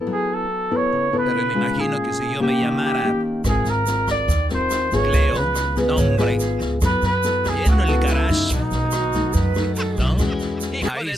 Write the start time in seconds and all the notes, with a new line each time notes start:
Already playing: B3 E4 A4
0.07 F#3
0.12 G#4
0.34 A4
0.71 B3 E4 A4
0.76 C#5
0.92 C#3
1.13 B3 E4 A4
1.18 B4
1.54 G#3 C#4 F4
1.77 A#2 G#4
2.40 A#3 C#4 G4
2.61 D#3
2.85 G4
3.04 A#3 C#4 G4
3.44 G#1 G#3 C4 F4 A#4, kick, cross-stick, snare, shaker
3.49 G#4
3.65 G#1, snare, shaker
3.70 A#4
3.86 C4 F4 A#4, snare, shaker
4.07 D5, kick, cross-stick, snare, shaker
4.28 D#2 D#3, kick, snare, shaker
4.49 C4 F4 A#4, snare, shaker
4.54 C5
4.70 cross-stick, snare, shaker
4.91 G#1 B3 F4 G#4 C#5, kick, snare, shaker
5.13 C#2 C#3, kick, snare, shaker
5.34 C#2 B4, snare, shaker
5.55 cross-stick, snare, shaker
5.76 B3 F4 G#4 B4, kick, snare, shaker
5.97 G#1 G#2 C#5, kick, snare, shaker
6.18 B3 F4 G#4 B4, cross-stick, snare, shaker
6.39 G#4, snare, shaker
6.60 C#2, kick, snare, shaker
6.81 F#2 F#3 B3 E4 A4, kick, cross-stick, snare, shaker
6.86 B4
7.02 F#2, snare, shaker
7.06 B4
7.23 B3 E4 A4, snare, shaker
7.45 G#4, kick, cross-stick, snare, shaker
7.65 C#2 C#3 F#4, kick, snare, shaker
7.87 B3 E4 A4, snare, shaker
8.07 cross-stick, snare, shaker
8.12 E4
8.29 F#2 F#3 A3 D#4, kick, snare, shaker
8.50 B1 B2 D#4, kick, snare, shaker
8.71 B1, snare, shaker
8.91 F#4, cross-stick, snare, shaker
9.13 F#3 A3 D#4, kick, snare, shaker
9.33 F#2 B4, kick, snare, shaker
9.54 F#3 A3 D#4, cross-stick, snare, shaker
9.76 A4, snare, shaker
9.97 B1, kick, snare, shaker
10.18 E2 E3 G#3 C#4 F#4, kick, cross-stick, snare, shaker
10.39 snare, shaker
10.61 snare, shaker
10.81 G#3 C#4 F#4 G#4, kick, cross-stick, snare, shaker